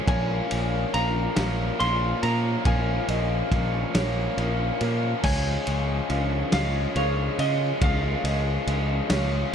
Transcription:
0.06 0.40 A#1 loud
0.06 0.92 A#2 loud
0.06 0.53 F3 loud
0.06 0.51 A#3 loud
0.06 0.50 C#4 loud
0.06 0.93 C#5 loud
0.06 0.90 G#5 loud
0.06 kick loud
0.06 ride loud
0.50 0.84 A#1 medium
0.50 0.94 F3 medium
0.50 0.95 A#3 medium
0.50 0.96 C#4 medium
0.50 ride medium
0.93 1.26 A#1 loud
0.93 1.78 A#2 medium
0.93 1.39 F3 medium
0.93 1.37 A#3 medium
0.93 1.35 C#4 medium
0.93 1.78 F5 medium
0.93 1.79 A#5 loud
0.93 ride medium
1.36 1.70 A#1 loud
1.36 1.77 A#2 medium
1.36 1.80 F3 medium
1.36 1.80 A#3 medium
1.36 1.82 C#4 medium
1.36 snare loud
1.36 ride loud
1.79 2.13 A#1 medium
1.79 2.63 A#2 medium
1.79 2.25 F3 medium
1.79 2.23 A#3 medium
1.79 2.22 C#4 medium
1.79 2.64 F5 medium
1.79 2.19 C6 loud
1.79 ride medium
2.22 2.55 A#2 medium
2.22 2.66 F3 medium
2.22 2.66 A#3 medium
2.22 2.68 C#4 medium
2.22 2.66 A#5 loud
2.22 ride medium
2.65 2.98 A#1 loud
2.65 3.50 A#2 medium
2.65 3.11 F3 loud
2.65 3.09 A#3 loud
2.65 3.08 C#4 loud
2.65 3.09 F5 loud
2.65 4.34 G#5 medium
2.65 kick loud
2.65 ride loud
3.08 3.41 A#1 medium
3.08 3.52 F3 medium
3.08 3.53 A#3 medium
3.08 3.54 C#4 medium
3.08 3.95 D#5 medium
3.08 ride medium
3.51 3.84 A#1 medium
3.51 4.36 A#2 medium
3.51 3.97 F3 medium
3.51 3.95 A#3 medium
3.51 3.94 C#4 medium
3.51 kick medium
3.51 ride medium
3.95 4.27 A#1 medium
3.95 4.36 A#2 medium
3.95 4.38 F3 medium
3.95 4.39 A#3 medium
3.95 4.41 C#4 medium
3.95 4.81 C#5 medium
3.95 snare loud
3.95 ride loud
4.37 4.70 A#1 medium
4.37 5.21 A#2 medium
4.37 4.83 F3 medium
4.37 4.81 A#3 medium
4.37 4.80 C#4 loud
4.37 ride medium
4.80 5.13 A#2 medium
4.80 5.24 F3 medium
4.80 5.22 A#3 medium
4.80 5.26 C#4 medium
4.80 5.24 A#4 medium
4.80 ride medium
5.23 5.56 C#2 loud
5.23 6.09 C#3 loud
5.23 5.69 F3 loud
5.23 5.68 G#3 loud
5.23 5.66 C#4 loud
5.23 6.10 C#5 loud
5.23 6.56 G#5 loud
5.23 kick loud
5.23 crash loud
5.66 5.99 C#2 medium
5.66 6.10 F3 medium
5.66 6.11 G#3 medium
5.66 6.12 C#4 medium
5.66 ride medium
6.09 6.42 C#2 loud
6.09 6.94 C#3 medium
6.09 6.56 F3 medium
6.09 6.54 G#3 medium
6.09 6.53 C#4 medium
6.09 6.94 F5 medium
6.09 ride medium
6.52 6.85 C#2 loud
6.52 6.94 C#3 medium
6.52 6.97 G#3 medium
6.52 6.98 C#4 medium
6.52 6.93 F5 loud
6.52 snare loud
6.52 ride loud
6.56 6.96 F3 medium
6.95 7.28 C#2 medium
6.95 7.80 C#3 medium
6.95 7.41 F3 medium
6.95 7.39 G#3 medium
6.95 7.37 C#4 medium
6.95 7.36 C#5 loud
6.95 7.80 F5 medium
6.95 ride medium
7.38 7.71 C#3 medium
7.38 7.82 F3 medium
7.38 7.83 G#3 medium
7.38 7.84 C#4 medium
7.38 7.79 D#5 loud
7.38 ride medium
7.81 8.14 C#2 loud
7.81 8.65 C#3 medium
7.81 8.27 F3 loud
7.81 8.25 G#3 loud
7.81 8.23 C#4 loud
7.81 8.24 F5 loud
7.81 9.51 F5 loud
7.81 kick loud
7.81 ride loud
8.24 8.56 C#2 medium
8.24 8.67 F3 medium
8.24 8.69 G#3 medium
8.24 8.69 C#4 medium
8.24 9.10 D#5 medium
8.24 ride medium
8.67 9.00 C#2 loud
8.67 9.51 C#3 medium
8.67 9.13 F3 medium
8.67 9.11 G#3 medium
8.67 9.09 C#4 medium
8.67 ride medium
9.10 9.43 C#2 medium
9.10 9.51 C#3 medium
9.10 9.53 F3 medium
9.10 9.55 G#3 medium
9.10 9.55 C#4 medium
9.10 9.55 C#5 medium
9.10 snare loud
9.10 ride loud

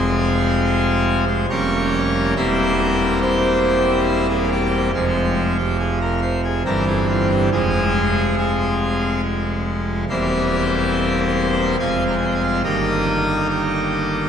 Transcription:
0.00 1.46 F1 medium
0.00 1.46 F2 medium
0.00 1.46 G#3 medium
0.00 1.25 C4 medium
0.00 1.25 F4 medium
0.00 1.25 G#4 loud
1.28 1.46 C5 loud
1.50 2.34 F1 medium
1.50 2.34 F2 medium
1.50 2.34 G3 medium
1.50 2.34 A#3 soft
1.50 2.34 C#4 soft
1.50 2.34 G4 medium
1.50 2.34 A#4 medium
1.50 2.34 C#5 loud
2.36 4.91 E1 medium
2.36 4.91 E2 medium
2.36 4.91 G3 medium
2.36 4.91 A#3 medium
2.36 4.91 C4 medium
2.36 3.20 E4 medium
2.36 3.20 G4 medium
2.36 3.19 C5 loud
3.21 4.27 E4 medium
3.21 4.27 G4 medium
3.21 4.27 C5 loud
4.30 4.48 G#4 loud
4.52 4.89 G4 loud
4.94 6.62 F1 medium
4.94 6.62 F2 medium
4.94 6.62 F3 medium
4.94 5.57 G#3 medium
4.94 5.57 C4 medium
4.94 5.57 F4 loud
5.59 5.77 G4 medium
5.80 5.98 G#4 loud
6.02 6.20 A#4 loud
6.22 6.41 C5 loud
6.44 6.63 G#4 loud
6.65 7.49 G1 medium
6.65 7.49 G2 medium
6.65 7.49 E3 medium
6.65 7.49 G3 medium
6.65 7.49 C4 medium
6.65 6.84 E4 loud
6.65 6.84 G4 medium
6.65 6.84 A#4 loud
6.87 7.06 G#4 loud
7.09 7.28 F4 loud
7.31 7.49 G4 loud
7.52 10.05 F1 medium
7.52 10.05 F2 medium
7.52 10.05 F3 medium
7.52 10.05 G#3 medium
7.52 8.35 C4 loud
7.52 8.35 F4 medium
7.52 8.35 G#4 loud
8.38 9.21 C4 medium
8.38 9.21 F4 medium
8.38 9.21 G#4 medium
10.09 11.76 E1 medium
10.09 11.76 E2 medium
10.09 11.76 G3 medium
10.09 11.76 A#3 medium
10.09 11.76 C4 medium
10.09 11.76 E4 loud
10.09 11.76 G4 medium
10.09 11.76 C5 loud
11.79 12.62 F1 medium
11.79 12.62 F2 medium
11.79 12.62 F3 medium
11.79 12.62 G#3 medium
11.79 12.62 C4 medium
11.79 12.04 C5 medium
11.79 12.04 F5 medium
11.79 12.04 G#5 loud
12.08 12.15 A#5 medium
12.18 12.25 G#5 loud
12.26 12.33 G5 loud
12.34 12.42 G#5 medium
12.43 12.61 F5 loud
12.64 14.28 G1 medium
12.64 14.28 G2 medium
12.64 14.28 D#3 medium
12.64 14.28 A#3 medium
12.64 14.28 D#4 medium
12.64 13.47 A#4 medium
12.64 13.47 D#5 medium
12.64 13.47 G5 loud
13.50 14.28 G4 medium
13.50 14.28 A#4 medium
13.50 14.28 D#5 loud

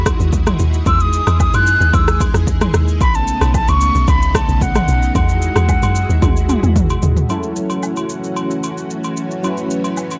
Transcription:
0.00 0.14 E2 loud
0.00 2.97 G#3 medium
0.00 2.97 D#4 medium
0.00 2.97 E4 medium
0.00 0.84 F#4 loud
0.06 kick loud
0.06 cross-stick loud
0.06 high agogo medium
0.06 shaker loud
0.20 0.54 D#2 loud
0.20 shaker medium
0.33 kick medium
0.33 shaker medium
0.46 cross-stick medium
0.46 mid tom medium
0.46 high agogo medium
0.46 shaker medium
0.59 0.82 D#2 medium
0.59 shaker medium
0.73 shaker medium
0.86 1.21 E2 loud
0.86 2.99 G#4 loud
0.86 1.03 E6 loud
0.86 kick loud
0.86 high agogo medium
0.86 shaker medium
1.00 1.40 D#6 loud
1.00 shaker medium
1.13 shaker loud
1.27 1.50 E2 loud
1.27 cross-stick medium
1.27 high agogo medium
1.27 shaker medium
1.40 1.56 D#6 loud
1.40 kick loud
1.40 low woodblock medium
1.40 shaker medium
1.53 1.77 F#2 medium
1.53 1.96 F#6 loud
1.53 high agogo medium
1.53 shaker medium
1.66 shaker loud
1.81 1.92 D#2 loud
1.81 shaker medium
1.93 2.28 D#2 loud
1.93 2.21 E6 loud
1.93 kick loud
1.93 high agogo medium
1.93 shaker medium
2.08 cross-stick loud
2.08 shaker medium
2.20 kick loud
2.20 high agogo medium
2.20 shaker loud
2.34 2.68 E2 medium
2.34 cross-stick medium
2.34 shaker medium
2.47 kick medium
2.47 shaker medium
2.61 cross-stick medium
2.61 mid tom medium
2.61 high agogo medium
2.61 shaker medium
2.74 3.02 D#2 loud
2.74 cross-stick loud
2.74 shaker medium
2.88 shaker medium
3.01 3.35 B1 loud
3.01 5.13 C#3 loud
3.01 5.13 A3 medium
3.01 5.13 B3 medium
3.01 7.25 D#4 loud
3.01 3.17 B5 loud
3.01 kick loud
3.01 high agogo medium
3.01 shaker medium
3.14 3.55 A5 loud
3.14 shaker medium
3.27 shaker medium
3.41 3.64 B1 loud
3.41 cross-stick medium
3.41 high agogo medium
3.41 shaker medium
3.54 3.70 A5 loud
3.54 kick loud
3.54 low woodblock medium
3.54 shaker medium
3.68 3.91 C#2 loud
3.68 4.10 C#6 loud
3.68 high agogo medium
3.68 shaker medium
3.81 shaker loud
3.95 4.06 B1 loud
3.95 shaker medium
4.08 4.43 C#2 loud
4.08 4.37 B5 loud
4.08 kick loud
4.08 high agogo medium
4.08 shaker medium
4.22 shaker medium
4.35 4.64 A5 loud
4.35 kick loud
4.35 cross-stick loud
4.35 high agogo medium
4.35 shaker loud
4.49 4.82 B1 loud
4.49 shaker medium
4.61 5.15 F#5 loud
4.61 kick loud
4.61 shaker medium
4.75 cross-stick medium
4.75 mid tom medium
4.75 high agogo medium
4.75 shaker medium
4.88 5.11 B1 loud
4.88 shaker medium
5.02 shaker medium
5.15 5.50 E2 loud
5.15 7.27 G#3 medium
5.15 7.27 E4 medium
5.15 7.27 F#4 loud
5.15 6.72 F#5 loud
5.15 kick loud
5.15 high agogo medium
5.15 shaker medium
5.29 shaker medium
5.42 shaker medium
5.56 5.79 E2 loud
5.56 cross-stick medium
5.56 high agogo medium
5.56 shaker medium
5.69 kick loud
5.69 low woodblock medium
5.69 shaker medium
5.82 6.05 F#2 medium
5.82 high agogo medium
5.82 shaker medium
5.95 shaker loud
6.09 6.20 D#2 medium
6.09 shaker medium
6.22 6.57 D#2 loud
6.22 kick loud
6.22 high tom medium
6.22 high agogo medium
6.22 shaker medium
6.37 shaker medium
6.49 mid tom medium
6.49 high agogo medium
6.49 shaker loud
6.63 6.97 E2 medium
6.63 mid tom medium
6.63 shaker medium
6.76 kick loud
6.76 mid tom medium
6.76 shaker medium
6.90 high agogo medium
6.90 shaker medium
7.02 7.25 D#2 medium
7.02 floor tom loud
7.02 shaker medium
7.17 floor tom loud
7.17 shaker medium
7.29 10.20 E3 medium
7.29 9.39 F#3 medium
7.29 10.20 A3 medium
7.29 10.20 C#4 medium
7.29 9.40 C#4 medium
7.29 9.40 E4 medium
7.29 10.20 F#4 loud
7.29 9.41 A4 medium
7.29 high agogo medium
7.29 shaker medium
7.43 shaker soft
7.56 shaker medium
7.70 high agogo medium
7.70 shaker medium
7.83 low woodblock medium
7.83 shaker medium
7.96 high agogo medium
7.96 shaker medium
8.09 shaker medium
8.24 shaker soft
8.36 high agogo medium
8.36 shaker medium
8.51 shaker medium
8.63 high agogo medium
8.63 shaker medium
8.78 shaker soft
8.90 shaker medium
9.04 high agogo medium
9.04 shaker medium
9.17 shaker medium
9.31 shaker soft
9.43 10.20 F#3 medium
9.43 10.20 C#4 medium
9.43 10.20 E4 medium
9.43 10.20 B4 medium
9.43 high agogo medium
9.43 shaker medium
9.57 shaker soft
9.70 shaker medium
9.84 high agogo medium
9.84 shaker medium
9.97 low woodblock medium
9.97 shaker medium
10.11 high agogo medium
10.11 shaker medium

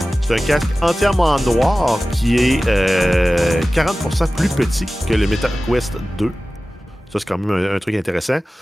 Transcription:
0.00 0.10 F2 medium
0.00 1.09 F3 medium
0.00 5.09 G3 medium
0.00 1.09 G4 medium
0.00 5.14 G5 medium
0.00 closed hi-hat soft
0.00 cabasa medium
0.13 kick loud
0.13 closed hi-hat loud
0.13 cabasa medium
0.26 closed hi-hat soft
0.26 cabasa soft
0.38 0.48 F1 medium
0.38 open hi-hat loud
0.51 0.60 F1 medium
0.51 closed hi-hat soft
0.51 cabasa medium
0.63 kick loud
0.63 snare loud
0.63 closed hi-hat medium
0.63 cabasa medium
0.76 0.85 F1 medium
0.76 closed hi-hat soft
0.76 cabasa soft
0.88 open hi-hat loud
1.01 1.10 F1 medium
1.01 closed hi-hat soft
1.01 cabasa medium
1.13 5.09 D#3 medium
1.13 5.09 A#3 medium
1.13 kick loud
1.13 closed hi-hat loud
1.13 cabasa medium
1.26 closed hi-hat soft
1.26 cabasa soft
1.38 1.48 D#1 medium
1.38 open hi-hat loud
1.50 1.60 D#1 medium
1.50 closed hi-hat soft
1.50 cabasa medium
1.63 kick loud
1.63 snare loud
1.63 closed hi-hat medium
1.63 cabasa medium
1.76 1.85 D#1 medium
1.76 closed hi-hat soft
1.76 cabasa soft
1.88 open hi-hat loud
2.01 2.10 D#1 medium
2.01 closed hi-hat soft
2.01 cabasa medium
2.13 kick loud
2.13 closed hi-hat medium
2.13 cabasa medium
2.26 closed hi-hat soft
2.26 cabasa soft
2.38 2.48 A#1 medium
2.38 open hi-hat loud
2.50 2.60 D#1 medium
2.50 closed hi-hat soft
2.50 cabasa medium
2.63 kick loud
2.63 snare loud
2.63 closed hi-hat medium
2.63 cabasa medium
2.75 2.85 D#1 medium
2.75 closed hi-hat soft
2.75 cabasa soft
2.88 open hi-hat loud
3.00 3.10 D#1 medium
3.00 closed hi-hat soft
3.00 cabasa medium
3.13 kick loud
3.13 closed hi-hat loud
3.13 cabasa medium
3.25 closed hi-hat soft
3.25 cabasa soft
3.38 3.48 C#2 medium
3.38 open hi-hat loud
3.50 3.60 C#2 medium
3.50 closed hi-hat soft
3.50 cabasa medium
3.63 kick loud
3.63 snare loud
3.63 closed hi-hat loud
3.63 cabasa medium
3.75 3.85 D#2 medium
3.75 closed hi-hat soft
3.75 cabasa soft
3.88 open hi-hat loud
4.00 4.10 D#2 medium
4.00 closed hi-hat soft
4.00 cabasa medium
4.13 kick loud
4.13 closed hi-hat loud
4.13 cabasa medium
4.25 closed hi-hat soft
4.25 cabasa soft
4.38 4.48 C#2 medium
4.38 open hi-hat loud
4.50 4.60 C#2 medium
4.50 closed hi-hat soft
4.50 cabasa medium
4.63 kick loud
4.63 snare loud
4.63 closed hi-hat loud
4.63 cabasa medium
4.75 4.85 D#1 medium
4.75 closed hi-hat soft
4.75 cabasa soft
4.88 open hi-hat loud
5.00 5.10 D#1 medium
5.00 closed hi-hat soft
5.00 cabasa medium
5.13 5.36 F3 medium
5.13 5.36 G#3 medium
5.13 5.36 C4 medium
5.13 kick loud
5.13 crash medium
5.13 impact medium

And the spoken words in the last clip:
C'est un casque entièrement en noir qui est euh, 40% plus petit que le Meta Quest 2. Ça, c'est quand même un, un truc intéressant.